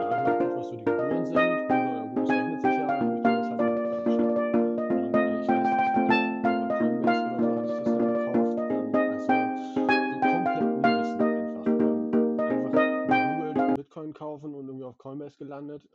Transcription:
0.02 0.10 F5 medium
0.12 0.17 F5 medium
0.18 0.24 F5 medium
0.25 0.35 D4 medium
0.25 0.35 F4 medium
0.25 0.35 A#4 medium
0.25 0.30 F5 medium
0.31 0.40 F5 soft
0.40 0.68 D4 medium
0.40 0.68 F4 medium
0.40 0.68 C5 medium
0.87 0.98 D4 medium
0.87 0.98 F4 medium
0.87 0.98 A#4 loud
0.99 1.35 D#5 medium
1.11 1.25 C4 medium
1.11 1.25 D#4 soft
1.11 1.25 G#4 medium
1.35 1.56 C4 medium
1.35 1.56 D#4 medium
1.35 1.56 G#4 medium
1.35 1.68 D#5 medium
1.70 1.98 C4 medium
1.70 1.98 D#4 medium
1.70 1.98 G#4 medium
1.70 2.26 G5 medium
2.16 2.24 C4 medium
2.16 2.24 D#4 medium
2.16 2.24 G#4 medium
2.29 2.50 C4 medium
2.29 2.50 D#4 medium
2.29 2.50 G#4 medium
2.29 2.65 G#5 medium
2.64 2.86 C4 medium
2.64 2.86 D#4 medium
2.64 2.86 G4 medium
2.64 2.89 G5 medium
2.89 3.24 F5 medium
3.01 3.14 A#3 medium
3.01 3.14 D4 medium
3.01 3.14 F4 medium
3.25 3.46 A#3 medium
3.25 3.46 D4 medium
3.25 3.46 G4 medium
3.25 3.60 F5 medium
3.59 3.88 A#3 medium
3.59 3.88 D4 medium
3.59 3.88 F4 medium
3.59 3.67 D5 medium
3.68 3.75 D5 soft
3.77 3.82 D5 medium
3.85 3.91 D5 soft
3.92 3.97 D5 soft
3.99 4.05 D5 soft
4.06 4.14 A#3 medium
4.06 4.14 D4 medium
4.06 4.14 F4 medium
4.06 4.13 D5 soft
4.15 4.21 D5 soft
4.19 4.40 A#3 medium
4.19 4.40 D4 medium
4.19 4.41 F4 medium
4.23 4.28 D5 medium
4.29 4.35 D5 soft
4.36 4.43 D5 medium
4.54 4.75 A#3 medium
4.54 4.75 D4 medium
4.54 4.76 F4 medium
4.78 5.13 D#5 medium
4.90 5.04 A3 medium
4.90 5.04 C4 medium
4.90 5.04 F4 medium
5.14 5.36 A3 medium
5.14 5.36 C4 medium
5.14 5.35 F4 medium
5.14 5.46 D#5 medium
5.49 5.78 A3 medium
5.49 5.78 C4 medium
5.49 5.78 F4 medium
5.49 5.56 G5 medium
5.57 5.64 G5 medium
5.65 5.71 G5 medium
5.72 5.77 G5 medium
5.79 5.86 G5 medium
5.87 5.93 G5 medium
5.94 6.04 A3 medium
5.94 6.04 C4 medium
5.94 6.04 F4 medium
5.94 6.02 G5 medium
6.09 6.30 A3 medium
6.09 6.30 C4 medium
6.09 6.30 F4 medium
6.09 6.46 A5 medium
6.44 6.65 A3 medium
6.44 6.65 C4 medium
6.44 6.66 F4 medium
6.44 6.69 F5 medium
6.70 7.07 D#5 medium
6.80 6.94 A#3 medium
6.80 6.94 D#4 medium
6.80 6.94 F4 medium
7.04 7.25 A#3 medium
7.04 7.25 D#4 medium
7.04 7.25 F4 medium
7.04 7.38 F5 medium
7.38 7.63 A#3 medium
7.38 7.63 D#4 medium
7.38 7.63 F4 medium
7.42 7.48 D5 medium
7.49 7.55 D5 soft
7.57 7.62 D5 soft
7.64 7.68 D5 soft
7.69 7.77 D5 soft
7.79 7.85 D5 soft
7.86 7.94 A#3 medium
7.86 7.94 D4 medium
7.86 7.94 F4 medium
7.86 7.92 D5 soft
7.94 8.01 D5 soft
7.99 8.21 A#3 medium
7.99 8.21 D4 medium
7.99 8.21 F4 medium
7.99 8.08 D5 soft
8.09 8.14 D5 soft
8.15 8.22 D5 medium
8.34 8.56 A#3 medium
8.34 8.56 D4 medium
8.34 8.56 F4 medium
8.57 8.93 D#5 medium
8.70 8.84 C4 medium
8.70 8.84 D#4 medium
8.70 8.84 G#4 medium
8.94 9.15 C4 medium
8.94 9.15 D#4 medium
8.94 9.15 G#4 medium
8.94 9.30 D#5 medium
9.29 9.58 C4 medium
9.29 9.58 D#4 medium
9.29 9.58 G#4 medium
9.29 9.86 G5 medium
9.76 9.84 C4 medium
9.76 9.84 D#4 medium
9.76 9.84 G#4 medium
9.89 10.11 C4 medium
9.89 10.11 D#4 medium
9.89 10.11 G4 medium
9.89 10.21 G#5 loud
10.22 10.46 C4 medium
10.22 10.46 D#4 medium
10.22 10.46 G#4 medium
10.22 10.34 G5 medium
10.46 10.83 F5 medium
10.61 10.74 A#3 medium
10.61 10.75 D#4 medium
10.61 10.74 G4 medium
10.84 11.06 A#3 medium
10.84 11.06 D#4 medium
10.84 11.06 G4 medium
10.84 11.17 F5 medium
11.19 11.48 A#3 medium
11.19 11.48 D#4 medium
11.19 11.48 G4 medium
11.19 12.11 D#5 medium
11.66 11.74 A#3 medium
11.66 11.74 D#4 medium
11.66 11.74 G4 medium
11.80 12.01 A#3 medium
11.80 12.01 D#4 medium
11.80 12.01 G4 medium
12.13 12.35 A#3 medium
12.13 12.36 D#4 medium
12.13 12.35 G4 medium
12.39 12.75 D#5 medium
12.50 12.64 C4 medium
12.50 12.64 D#4 medium
12.50 12.64 G#4 medium
12.73 12.95 C4 medium
12.73 12.96 D#4 medium
12.73 12.96 A#4 medium
12.73 13.08 D#5 medium
13.09 13.38 C4 medium
13.09 13.38 D#4 medium
13.09 13.38 G#4 medium
13.09 13.59 G5 medium
13.56 13.64 C4 medium
13.56 13.64 D#4 medium
13.56 13.64 G#4 medium
13.56 13.76 F5 medium
13.68 13.76 C4 medium
13.68 13.76 D#4 medium
13.68 13.76 G#4 medium

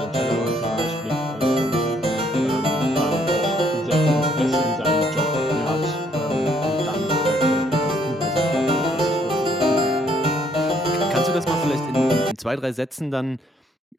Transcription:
0.00 0.13 A#4 medium
0.14 0.30 C3 medium
0.14 0.34 C5 medium
0.30 0.50 A#2 medium
0.47 0.66 D5 medium
0.63 0.78 A2 medium
0.78 0.97 E3 medium
0.78 1.39 E5 medium
1.10 1.29 D3 medium
1.41 1.60 C3 medium
1.41 1.56 D5 medium
1.57 1.72 E5 medium
1.72 1.92 A#2 medium
1.72 1.92 D5 medium
2.03 2.22 A2 medium
2.03 2.18 C5 medium
2.18 2.38 A#4 medium
2.34 2.53 C3 medium
2.49 2.64 A4 medium
2.64 2.80 D3 medium
2.64 2.84 E5 medium
2.81 2.96 C3 medium
2.96 3.11 D3 medium
2.96 3.16 D5 medium
3.11 3.27 E3 medium
3.27 3.43 F3 medium
3.27 3.88 A#4 medium
3.43 3.59 G3 medium
3.59 3.78 F3 medium
3.91 4.06 D#3 medium
3.91 4.10 C5 medium
4.07 4.26 D3 medium
4.22 4.42 A#4 medium
4.38 4.53 C3 medium
4.52 4.72 F3 medium
4.52 4.73 A4 medium
4.85 5.05 D#3 medium
4.85 5.01 A#4 medium
5.01 5.17 C5 medium
5.17 5.33 D3 medium
5.17 6.74 A#4 medium
5.34 5.49 C3 medium
5.50 5.65 D3 medium
5.66 5.82 D#3 medium
5.83 6.02 F3 medium
6.13 6.29 D3 medium
6.31 6.46 C3 soft
6.46 6.62 D3 medium
6.62 6.78 D#3 soft
6.79 6.94 F3 soft
6.94 7.09 G3 soft
7.09 7.29 D3 medium
7.09 7.25 A#4 medium
7.25 7.41 C5 medium
7.41 7.61 C3 medium
7.41 7.61 A#4 medium
7.72 8.34 D3 medium
7.72 7.88 A4 medium
7.89 8.09 G4 medium
8.21 8.36 F4 medium
8.36 8.51 E3 medium
8.36 8.55 C5 medium
8.53 8.68 C3 medium
8.67 8.83 D3 medium
8.67 8.87 A#4 medium
8.84 8.99 E3 medium
8.99 9.59 F3 medium
8.99 9.18 A4 medium
9.30 9.45 G4 medium
9.46 9.61 F4 medium
9.60 10.21 C3 medium
9.60 9.76 D#4 medium
9.77 9.96 F4 medium
10.08 10.23 A4 medium
10.24 10.43 D3 medium
10.24 10.84 A#4 medium
10.54 10.69 D#3 medium
10.69 10.84 F3 medium
10.85 11.00 F3 medium
10.85 11.04 A4 medium
11.01 11.16 G3 medium
11.15 11.35 F3 medium
11.15 11.36 G4 medium
11.47 11.63 E3 medium
11.47 12.08 A4 medium
11.63 11.82 D3 medium
11.95 12.10 C3 medium
12.10 12.30 G3 medium
12.10 12.25 B4 medium
12.26 12.31 G4 medium

